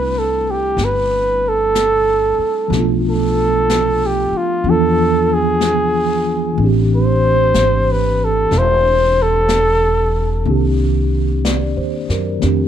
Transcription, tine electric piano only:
Already playing: G3 A3 C4 D4 E4
2.68 F3 A3
2.73 B3 D4
2.79 F4
4.65 E3 F3 B3 D4 F4
6.53 E3 A3
6.59 C4 D4
6.65 G4
10.45 D#3 A#3 C4 D4
10.50 G4
11.45 D5
11.77 C5
12.11 A#4
12.39 D#3 A3 C4
12.44 D4 G4

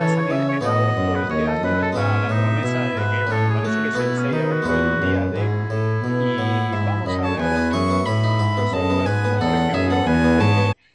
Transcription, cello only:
Already playing: E3
0.31 C#3
0.64 A2
0.97 F#2
1.30 D#2
1.63 F#2
1.96 G#2
2.29 A2
2.63 B2
2.96 G#2
3.29 A2
3.63 A3
3.98 B2
4.32 D#3
4.66 E2
5.01 F#2
5.35 G#2
5.70 A2
6.04 B2
6.37 A2
6.72 G#2
7.06 F#2
7.40 E2
7.73 F#2
8.07 A2
8.39 G#2
8.72 F#2
9.06 G#2
9.40 E2
9.73 F#2
10.07 E2
10.40 G#2

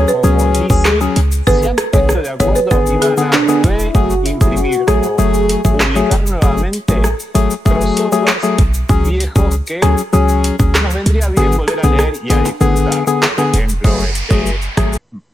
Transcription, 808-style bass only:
0.24 C#2
0.70 D2
1.16 C#2
1.47 G#1
1.93 B1
2.40 A1
2.71 G#1
3.64 E1
3.95 F#1
4.41 F#1
4.88 A1
5.18 F#1
5.65 G#1
6.11 F#1
6.42 F#1
6.88 A1
7.35 G#1
7.66 F#1
8.59 B1
8.89 C#2
9.36 C#2
9.82 D2
10.13 C#2
10.60 D2
11.06 C#2
11.37 G#1
11.83 B1
12.30 A1
12.61 G#1
13.53 E1
13.84 F#1
14.31 F#1
14.77 G#1

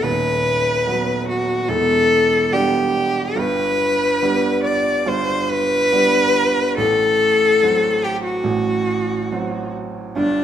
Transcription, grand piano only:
0.03 D#1 D#2
0.87 F#3 B3 F#4
1.68 E1 E2
2.52 G3 B3 D4
3.36 G1 G2
4.23 G3 B3 D4
5.06 G1 G2
5.93 G3 B3 D4
6.78 A1 A2
7.63 F#3 C4 F#4
8.44 A1 A2
9.32 F#3 C4 F#4
10.16 G1 G2

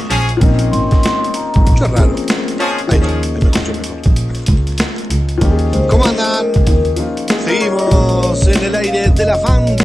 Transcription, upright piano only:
Already playing: F3 A#3 C4 C#4 G#4
0.37 F3 A#3 C4
0.42 C#4 D#4
1.96 F3 A#3 C4 C#4 G#4
2.87 F3 A#3 C#4
2.92 D#4 G#4
5.38 F3 A#3 C#4
5.43 D#4 G4
5.51 G#4
6.96 F3 A#3 C#4 D#4 F4
7.30 G#4
7.48 A#4
7.61 C#5
7.80 D#5
7.87 F3 G#3 A#3
7.92 C#4 G#4

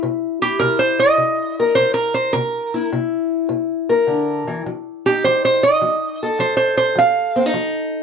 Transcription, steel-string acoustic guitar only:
Already playing: E4
0.03 C3
0.42 E4
0.61 C3
1.17 C3
1.60 A#4
1.77 C3
2.34 C3
2.74 E4
2.92 C3
3.49 C3
3.89 A#4
4.07 D3
4.47 E3
4.66 F3
5.07 D#4
5.25 F3
5.81 F3
6.23 A4
6.39 F3
6.96 F3
7.36 C4
7.46 D#4
7.54 F3

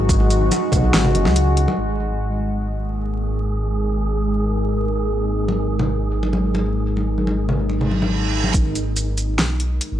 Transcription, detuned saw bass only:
Already playing: G#1
0.73 B1
0.94 G#1
1.15 F#1
1.26 C#2
1.78 G#1
8.54 G#1
9.39 B1
9.92 G#1

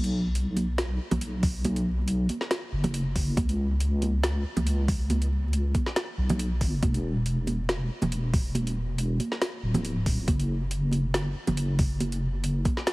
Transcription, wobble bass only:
Already playing: B1
1.11 B1
2.72 F#1
3.37 C#2
4.57 C#2
6.18 B1
6.61 G1
6.83 E1
8.02 E1
9.63 D1
10.28 F#1
11.48 F#1

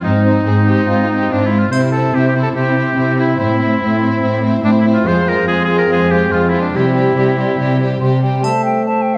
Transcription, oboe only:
0.04 D#4
1.32 D4
1.46 E4
1.59 F4
1.71 C5
1.92 A4
2.15 G4
2.28 G4
2.43 A4
2.55 G4
3.20 E4
3.40 E4
4.65 D4
4.81 E4
4.94 F4
5.07 C5
5.29 A#4
5.48 G#4
5.65 G#4
5.78 A#4
5.92 G#4
6.12 G4
6.31 F4
6.49 E4
6.61 D4
6.76 E4
8.45 E5
8.89 E5

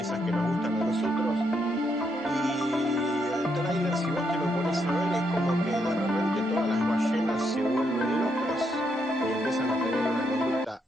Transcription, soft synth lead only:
Already playing: G3
0.21 F3
0.57 A3
1.53 A#3
1.77 D4
2.13 C4
2.49 D4
3.45 D3
3.69 F3
4.05 E3
4.42 F3
5.38 F3
5.62 A3
5.97 G3
6.34 A3
7.30 A3
7.54 C4
7.90 A#3
8.26 C4
9.22 A3
9.46 C4
9.81 A#3
10.18 C4

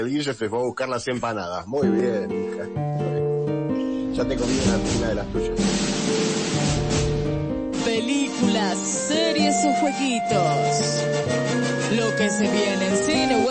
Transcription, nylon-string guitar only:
1.82 G3 A#3 F4 A4
2.29 A#3 F4 A4
2.76 D3
2.99 A#3 F4 A4
3.47 D#4 A#4 D5
3.69 C4
4.17 D#4 A#4 D5
4.64 G3 D#4 A#4 D5
5.34 A#3 F4 A4
5.58 G3
6.06 A#3 F4 A4
6.53 D3
6.76 A#3 F4 A4
7.25 D#4 A#4 D5
7.49 C4
7.95 D#4 A#4 D5
8.42 G3 D#4 A#4 D5
9.13 A#3 F4 A4
9.38 G3
10.32 D3 A#3 F4 A4
10.79 A#3 F4 A4
11.26 C#3 B3 F4 A#4
11.49 B3 F4 A#4
12.20 G#3
12.42 B3 F4 A#4
12.90 G4 A#4 D#5
13.14 C4
13.38 G4 A#4 D#5

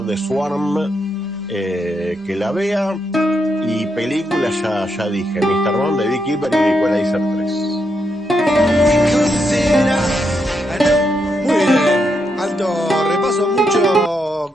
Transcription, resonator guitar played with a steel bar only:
Already playing: G4
3.14 D#4
4.31 F4
5.42 G4
6.52 D#4
8.30 F4
8.39 D#4
8.47 D4
8.55 D#4
8.67 D4
9.67 D4
9.73 C4
10.80 D4
11.49 D#4
11.60 D4
11.67 C4
11.76 D4
11.87 F4
12.90 G4
13.58 G#4
13.67 G4
13.74 F4
13.84 G4
13.95 G#4

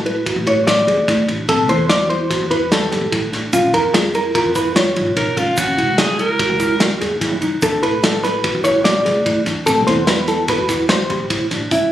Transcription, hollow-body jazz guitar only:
0.06 B4
0.47 C#5
0.67 D5
1.49 A4
1.69 C5
1.89 D5
2.10 C5
2.51 B4
2.72 A4
3.53 F4
3.74 A#4
3.94 G#4
4.15 A#4
4.35 A#4
4.56 B4
4.76 C#5
7.63 A4
7.83 B4
8.04 A4
8.24 B4
8.64 C#5
8.84 D5
9.66 A4
9.87 C5
10.08 B4
10.28 A4
10.49 B4
10.90 C5
11.72 E4

